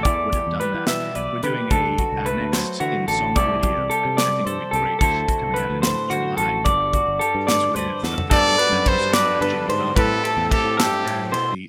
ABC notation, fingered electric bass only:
X:1
M:6/8
L:1/16
Q:3/8=73
K:G
V:1 name="Fingered electric bass" clef=bass
E,,3 E,, z E,3 B,,, z D, z | D,,2 z C,,2 D,,2 z D,2 A,,,2 | C,,3 C,, z C,3 G,, z C,, z | D,,2 z C,,2 D,,2 z D,2 A,,,2 |
G,,,3 G,,, z G,,3 D,, z E,, z | G,,2 z F,,2 G,,2 z G,, z _A,,2 | A,,2 z E,, z A,,2 z4 z |]